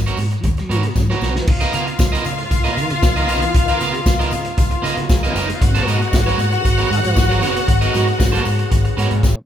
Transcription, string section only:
1.48 F4 F5
5.01 F#3 F#4
5.09 G#3 G#4
5.18 A#3 A#4
5.27 B3 B4
5.35 C#4 C#5
5.44 D#4 D#5
5.53 F4 F5
5.61 F#4 F#5

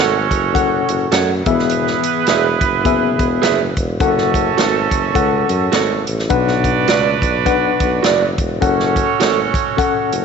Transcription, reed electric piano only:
0.54 C#4 A4 F#5
1.46 E3 B3 G#4 E5
2.84 B3 G#4 E5
4.00 C#4 A4 F#5
5.14 C#4 A4 F#5
6.29 B2 D4 B4 F#5
7.45 D4 B4 F#5
8.61 C#4 A4 F#5
9.77 C#4 A4 F#5

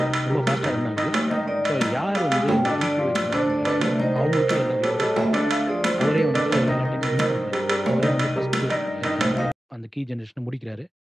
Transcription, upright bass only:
Already playing: C2
0.63 G2
1.13 G#2
1.97 D#2
2.48 G2
3.32 D2
3.82 C2
4.66 A1
5.16 D2
6.00 G1
6.51 C2
7.35 G2
7.86 C2
8.70 G2
9.20 C2

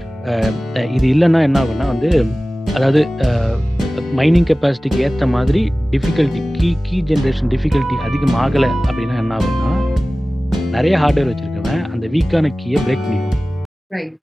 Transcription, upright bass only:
Already playing: F#2
0.43 A2
0.99 F#2
1.55 D2
2.11 B1
2.39 muted upright bass stroke
2.67 A1
3.23 B1
3.79 E2
4.35 D2
4.91 C2
5.47 B1
6.03 A1
6.59 G1
7.16 F#1
7.72 F1
8.28 G1
8.84 A1
9.40 B1
9.97 C2
10.52 E2
11.09 F2
11.64 A2
12.21 F#2
12.77 G2
13.33 F#2

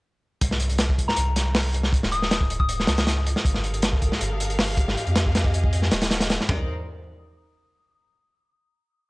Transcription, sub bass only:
0.42 C2
1.17 C2
2.03 D#1
2.88 C#2
3.45 G1
4.21 G1
5.07 F2
5.92 D#1
6.49 C2

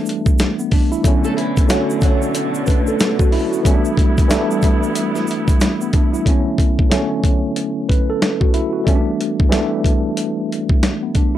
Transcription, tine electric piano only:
Already playing: E3 G3 A3 B3 D4
0.59 B3
0.73 D4
0.92 E4
1.03 D3 F#3 A3 B3
1.08 C#4
1.67 D3 F#3 A3 B3
1.72 C#4
2.67 B4
2.88 A4
3.19 F#4
3.32 E4
3.51 F#4
3.63 E3 G3 A3 B3
3.67 C#4
3.74 D4
4.28 E3 G3 A3 B3
4.32 D4
5.81 B3
5.95 D4
6.13 E4
6.25 D3 F#3 A3 B3
6.29 C#4
6.89 D3 F#3 A3 B3
6.94 C#4
7.89 B4
8.10 A4
8.41 F#4
8.54 E4
8.73 F#4
8.84 E3 G3 A3 B3
8.89 C#4
8.95 D4
9.49 E3 G3 A3 B3
9.54 D4
11.03 B3
11.16 D4

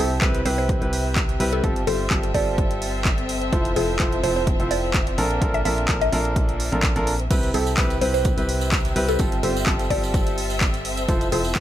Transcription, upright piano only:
0.00 C3 C4 E4 G4 A4
0.22 C3 C4 E4 G4 B4
0.46 C3 C4 E4 G4 B4
0.82 C3 C4 E4 G4 B4
1.40 G3 C4 E4 G4 B4
1.64 G3 C4 F4 G4 A4
1.87 G3 C4 F4 G4 C5
2.11 G3 C4 F4 G4 A4
2.34 G3 C4 F4 G4 A4
3.53 F3 E4 F4 A4 C5
3.76 F3 E4 F4 A4 C5
4.00 F3 E4 F4 A4 C5
4.23 F3 E4 F4 A4 C5
4.60 F3 E4 F4 A4 C5
5.18 A#2 D4 F4 A4 A#4
5.42 A#2 D4 F4 A4 A#4
5.65 A#2 D4 F4 A4 A#4
5.89 A#2 D4 F4 A4 A#4
6.12 A#2 D4 F4 A4 A#4
6.72 A#2 D4 F4 A4 A#4
6.96 A#2 D4 F4 A4 A#4
7.31 C3 C4 E4 G4 B4
7.54 C3 C4 E4 G4 A4
7.78 C3 C4 E4 G4 B4
8.01 C3 C4 E4 G4 B4
8.38 C3 C4 E4 G4 B4
8.96 G3 C4 E4 G4 B4
9.20 G3 C4 F4 G4 A4
9.43 G3 C4 F4 G4 C5
9.67 G3 C4 F4 G4 A4
9.90 G3 C4 F4 G4 A4
11.09 F3 E4 F4 A4 C5
11.32 F3 E4 F4 A4 C5
11.56 F3 E4 F4 A4 C5

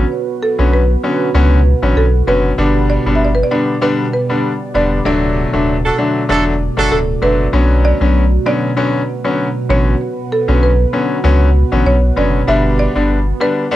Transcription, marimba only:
Already playing: C#5
0.42 A4
0.73 B4
1.97 A4
2.28 B4
2.90 D5
3.16 E5
3.25 D5
3.35 B4
3.43 D5
3.52 D5
3.83 B4
4.13 B4
4.75 D5
5.06 D5
6.92 A4
7.23 B4
7.85 D5
8.46 D5
9.70 C#5
10.32 A4
10.63 B4
11.86 C#5
12.17 D5
12.48 E5
12.79 D5
13.41 B4

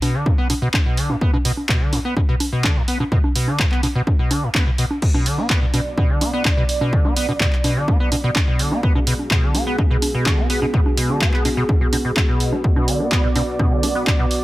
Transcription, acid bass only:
0.02 B2
0.14 D3
0.26 A2
0.38 B3
0.50 B2
0.62 B2
0.86 B2
0.97 D3
1.10 A2
1.21 B3
1.33 B2
1.45 B2
1.69 B2
1.81 D3
1.93 A2
2.05 B3
2.17 B2
2.29 B2
2.52 B2
2.64 D3
2.76 A2
2.88 B3
3.00 B2
3.12 B2
3.36 B2
3.48 D3
3.59 A2
3.72 B3
3.83 B2
3.95 B2
4.19 B2
4.31 D3
4.43 A2
4.55 B3
4.67 B2
4.78 B2
5.14 B2
5.26 D3
5.38 B3
5.50 B3
5.62 B2
5.74 B2
5.98 B2
6.10 D3
6.21 B3
6.34 B3
6.45 B2
6.57 B2
6.81 B2
6.93 D3
7.05 B3
7.17 B3
7.29 B2
7.40 B2
7.64 B2
7.76 D3
7.88 B3
8.00 B3
8.12 B2
8.24 B2
8.48 B2
8.59 D3
8.72 B3
8.83 B3
8.95 B2
9.07 B2
9.31 B2
9.43 D3
9.55 B3
9.67 B3
9.78 B2
9.91 B2
10.14 B2
10.26 D3
10.38 B3
10.50 B3
10.62 B2
10.74 B2
10.97 B2
11.10 D3
11.21 B3
11.33 B3
11.45 B2
11.57 B2
11.81 B2
11.93 B2
12.05 B2
12.16 A3
12.29 B2
12.52 B3
12.76 B2
12.88 D3
13.00 B3
13.12 B3
13.24 B2
13.36 B2
13.59 B2
13.72 D3
13.83 B3
13.95 B3
14.07 B2
14.19 B2

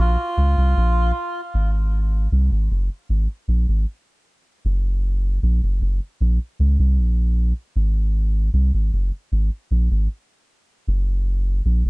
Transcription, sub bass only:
0.00 A#1
0.37 C#2
0.57 C2
0.77 A#1
1.54 G#1
2.32 C2
2.52 G#1
2.71 F#1
3.09 G#1
3.48 A#1
3.68 G#1
4.65 F#1
5.43 A#1
5.63 F#1
5.81 F#1
6.21 A#1
6.59 C#2
6.79 C2
6.98 A#1
7.76 G#1
8.53 C2
8.74 G#1
8.93 F#1
9.32 G#1
9.71 A#1
9.91 G#1
10.88 F#1
11.65 A#1
11.85 F#1

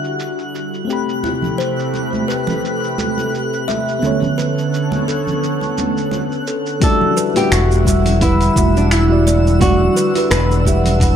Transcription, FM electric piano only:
Already playing: G3 E4 F#4 D5
0.85 A3 C4
0.90 G4 B5
3.99 D3 B3
4.04 A4 C#5
6.80 G3 E4 F#4 D5
7.34 G3 E4 F#4 B4
7.85 G3 E4 F#5
7.89 E5
8.20 G3 E4 B4 F#5
8.55 G3 E4 E5 F#5
9.08 G3 E4 F#4 D5
9.59 G3 E4 F#4 D5
10.14 G3 E4 F#4 B4
10.65 G3 E4 E5 F#5
10.99 G3 E4 F#5
11.04 B4

